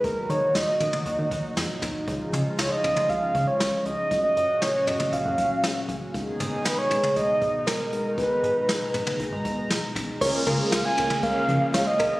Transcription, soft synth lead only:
\new Staff \with { instrumentName = "Soft synth lead" } { \time 4/4 \key aes \dorian \tempo 4 = 118 bes'8 des''8 ees''2 r4 | r4 des''16 ees''8. f''8. des''8. ees''8~ | ees''16 ees''8. des''8 ees''8 f''4. r8 | r4 ces''16 des''8. ees''4 bes'4 |
ces''2. r4 | \key des \major r4 f''16 aes''8. f''4 f''16 ees''8. | }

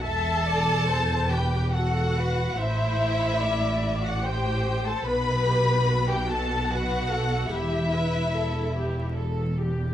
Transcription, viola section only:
\new Staff \with { instrumentName = "Viola section" } { \time 3/4 \key e \minor \tempo 4 = 72 e''8 d''8 c''8 b'8 a'8 b'8 | c''4 d''4 c''4 | b'8 g'8 fis'4 b'8 a'8 | g'8 b'8 a'8 g'8 a'8 g'8 | }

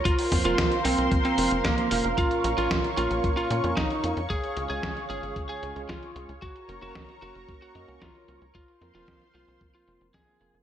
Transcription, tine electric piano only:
\new Staff \with { instrumentName = "Tine electric piano" } { \time 4/4 \key f \phrygian \tempo 4 = 113 r8 <f bes c' f' bes'>16 <f bes c' f' bes'>8 r16 <f bes c' f' bes'>4 <f bes c' f' bes'>8. <f bes c' f' c''>16 <bes, bes des' f' bes'>8~ | <bes, bes des' f' bes'>8 <bes, bes des' f' bes'>16 <bes, bes des' f' bes'>8 r16 <bes, bes des' f' bes'>4 <bes, bes des' f' des''>16 <bes, bes des' f' bes'>16 r8 <bes des' f' bes'>16 r16 | r8 <des aes des' f' aes'>16 <des aes des' f' aes'>8 r16 <des aes des' f' aes'>4 <des aes des' f' des''>16 <des aes des' f' aes'>16 r8 <aes des' f' aes'>16 r16 | r8 <bes des' ges' bes'>16 <bes des' ges' bes'>8 r16 <bes des' ges' bes'>4 <bes des' ges' ees''>16 <bes des' ges' bes'>16 r8 <f bes des' ges' bes'>16 r16 |
r8 <f bes c' f' bes'>16 <f bes c' f' bes'>8 r16 <f bes c' f' bes'>4 <f bes c' f' bes'>8. <f bes c' f' c''>16 <f bes c' f' bes'>8 | }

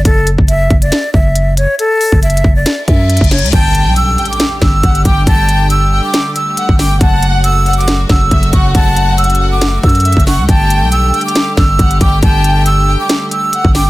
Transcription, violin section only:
\new Staff \with { instrumentName = "Violin section" } { \time 4/4 \key g \lydian \tempo 4 = 138 r1 | r1 | g''4. g''8 r4 fis''8 g''8 | g''4. g''8 r4 fis''8 g''8 |
fis''4. fis''8 r4 e''8 fis''8 | fis''4. fis''8 r4 e''8 fis''8 | g''4. g''8 r4 fis''8 g''8 | g''4. g''8 r4 fis''8 g''8 | }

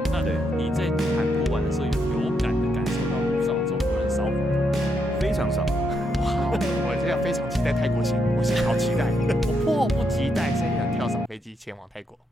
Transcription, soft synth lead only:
\new Staff \with { instrumentName = "Soft synth lead" } { \time 4/4 \key des \major \tempo 4 = 64 des''8 bes'4 aes'8 ges'4 bes'4 | c''8 des''4 ees''8 f''4 des''4 | ees''8 c''4 bes'8 aes'8 des''8 f''4 | }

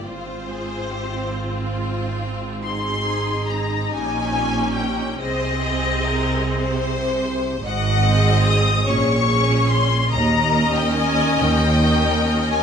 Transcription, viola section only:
\new Staff \with { instrumentName = "Viola section" } { \time 6/8 \key aes \major \tempo 4. = 47 << { f'2. | aes'4. g'4. | aes'2. | r8 aes'4 aes'8 aes'4 |
r8 bes'4. bes'4 | } \\ { c'2.~ | c'4. des'4. | c'2. | r8 c'4 des'8 des'4 |
r8 des'4. des'4 | } >> }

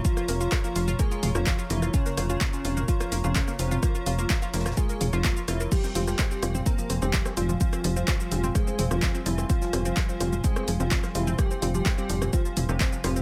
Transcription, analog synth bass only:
\new Staff \with { instrumentName = "Analog synth bass" } { \clef bass \time 4/4 \key f \minor \tempo 4 = 127 r8 f,,8 r8 f,,8 r8 f,,16 f,,8 r16 f,,8 | r8 f,,8 r8 f,,8 r8 f,,16 f,,8 r16 f,,8 | r8 f,,8 r8 f,,8 r8 f,,16 f,,8 r16 f,,8 | r8 f,,8 r8 f,,8 r8 f,,16 f,,8 r16 f,,8 |
r8 f,,8 r8 f,,8 r8 f,,16 f,,8 r16 f,,8 | r8 f,,8 r8 f,,8 r8 f,,16 f,,8 r16 f,,8 | r8 f,,8 r8 f,,8 r8 f,,16 f,,8 r16 f,,8 | }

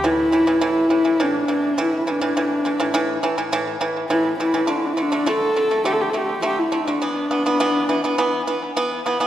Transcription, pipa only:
\new Staff \with { instrumentName = "Pipa" } { \clef bass \time 4/4 \tempo 4 = 103 <a, e>8 <a, e>16 <a, e>16 <a, e>8 <a, e>16 <a, e>16 <a, e>8 <a, e>8 <a, e>8 <a, e>16 <a, e>16 | <a, e>8 <a, e>16 <a, e>16 <a, e>8 <a, e>16 <a, e>16 <a, e>8 <a, e>8 <a, e>8 <a, e>16 <a, e>16 | <d a>8 <d a>16 <d a>16 <d a>8 <d a>16 <d a>16 <d a>8 <d a>8 <d a>8 <d a>16 <d a>16 | <e b>8 <e b>16 <e b>16 <e b>8 <e b>16 <e b>16 <e b>8 <e b>8 <e b>8 <e b>16 <e b>16 | }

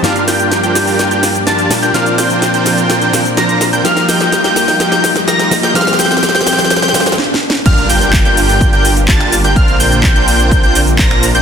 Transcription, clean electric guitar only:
\new Staff \with { instrumentName = "Clean electric guitar" } { \clef bass \time 4/4 \key g \minor \tempo 4 = 126 <g, f g bes d'>2.~ <g, f g bes d'>8 <bes, f g bes d'>8 | <bes, f bes c' d'>2~ <bes, f bes c' d'>8 <bes, f bes c' d'>4. | <f g bes ees'>2.~ <f g bes ees'>8 <f g bes ees'>8 | <f g c' f'>2~ <f g c' f'>8 <f g c' f'>8 r4 |
r1 | r1 | }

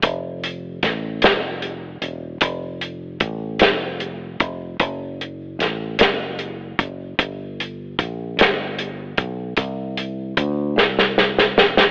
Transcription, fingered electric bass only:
\new Staff \with { instrumentName = "Fingered electric bass" } { \clef bass \time 6/8 \key f \major \tempo 4. = 50 f,,4 a,,8 f,,4 e,,8 | f,,4 a,,8 f,,4 f,,8 | ges,,4 a,,8 ges,,4 ges,,8 | g,,4 bes,,8 g,,4 b,,8 |
c,4 d,8 c,4 e,,8 | }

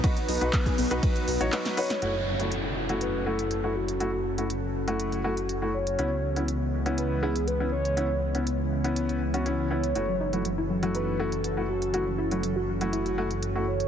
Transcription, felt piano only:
\new Staff \with { instrumentName = "Felt piano" } { \time 4/4 \key fis \dorian \tempo 4 = 121 <dis' fis' b'>16 r8 <dis' fis' b'>16 r8. <dis' fis' b'>8. r16 <dis' fis' cis''>16 <dis' fis' b'>8 <dis' fis' b'>16 r16 | <a e' fis'>16 r8 <a e' fis'>16 r8. <a e' fis'>8. <a e' fis'>16 r8 <a e' fis'>16 r8 | <a e' fis'>16 r8 <a e' fis'>16 r8. <a e' fis'>8. <a e' fis'>16 r8 <a e' fis'>16 r8 | <b cis' e'>16 r8 <b cis' e'>16 r8. <b cis' e'>8. <b cis' e'>16 r8 <b cis' e'>16 r8 |
<b cis' e'>16 r8 <b cis' e'>16 r8. <b cis' e'>8. r16 <b cis' fis'>16 <b cis' e'>8 <b cis' e'>16 r16 | <a e' fis'>16 r8 <a e' fis'>16 r8. <a e' fis'>8. <a e' fis'>16 r8 <a e' fis'>16 r8 | <a e' fis'>16 r8 <a e' fis'>16 r8. <a e' fis'>8. <a e' fis'>16 r8 <a e' fis'>16 r8 | }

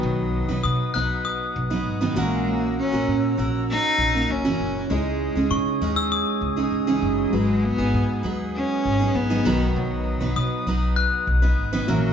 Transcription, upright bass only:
\new Staff \with { instrumentName = "Upright bass" } { \clef bass \time 4/4 \key gis \minor \tempo 4 = 99 b,,8. b,,16 b,8 b,,8. r16 b,,8 gis,,8 ais,,8~ | ais,,8. ais,,16 ais,8 ais,,8. r16 ais,,8 fis,,8 fis,,8 | cis,8. cis,16 cis8 dis,8. r16 cis,8 cis,8 fis,,8 | gis,,8. gis,,16 gis,8 dis,8. r16 gis,,8 gis,,8 b,,8 |
b,,8. b,,16 b,8 b,,8. r16 b,,8 gis,,8 ais,,8 | }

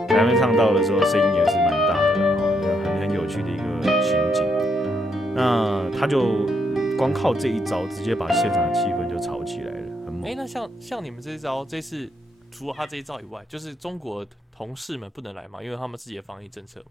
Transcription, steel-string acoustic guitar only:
\new Staff \with { instrumentName = "Steel-string acoustic guitar" } { \time 4/4 \key bes \major \tempo 4 = 54 << { <g bes d'>8 d'16 d'8 d'16 bes'16 d'8. d'16 bes'8 d'8. | <g c' ees' g'>8 ees'16 g'8 ees'16 g'16 ees'8. ees'16 g'8 ees'16 g'16 ees'16 | <f d' f' bes'>1 | } \\ { g,16 g8. d4 g,16 g8. d8 a,16 bes,16 | c16 g8. g,4 c16 g8. g,4 | bes,1 | } >> }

